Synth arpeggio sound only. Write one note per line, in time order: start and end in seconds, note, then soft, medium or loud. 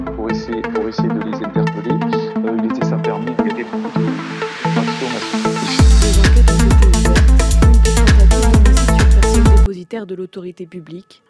0.07 0.14 E4 medium
0.29 0.34 A4 loud
0.52 0.63 A4 medium
0.64 0.74 A#3 loud
0.75 0.82 A4 loud
0.98 1.09 A3 medium
1.10 1.14 A#3 medium
1.21 1.28 A3 medium
1.33 1.40 C4 medium
1.44 1.51 E4 medium
1.67 1.71 A4 loud
1.90 2.00 A4 medium
2.01 2.12 A#3 loud
2.13 2.20 A4 medium
2.36 2.46 A3 medium
2.47 2.51 A#3 medium
2.58 2.66 A3 medium
2.70 2.77 C4 medium
2.81 2.88 E4 medium
3.04 3.09 A4 loud
3.27 3.38 A4 medium
3.39 3.49 A#3 loud
3.50 3.57 A4 loud
3.73 3.84 A3 medium
3.85 3.89 A#3 medium
3.96 4.03 A3 medium
4.07 4.14 C4 medium
4.19 4.26 E4 medium
4.42 4.46 A4 medium
4.65 4.75 A4 medium
4.76 4.87 A#3 loud
4.87 4.95 A4 loud
5.10 5.21 A4 medium
5.22 5.26 E4 medium
5.33 5.40 A3 medium
5.45 5.49 A3 loud
5.56 5.63 A4 loud
5.68 5.78 C4 medium
5.79 5.86 A3 medium
5.91 5.98 C4 medium
6.02 6.09 E4 medium
6.25 6.29 A4 loud
6.48 6.58 A4 medium
6.59 6.70 A#3 loud
6.71 6.78 A4 loud
6.94 7.04 A3 medium
7.05 7.09 A#3 medium
7.16 7.24 A3 medium
7.28 7.35 C4 medium
7.39 7.46 E4 medium
7.62 7.67 A4 medium
7.85 7.96 A4 medium
7.97 8.07 A#3 loud
8.08 8.15 A4 medium
8.31 8.42 A3 medium
8.43 8.47 A#3 medium
8.54 8.61 A3 medium
8.66 8.72 C4 medium
8.77 8.84 E4 medium
9.00 9.04 A4 loud
9.23 9.33 A4 medium
9.34 9.45 A#3 loud
9.45 9.53 A4 loud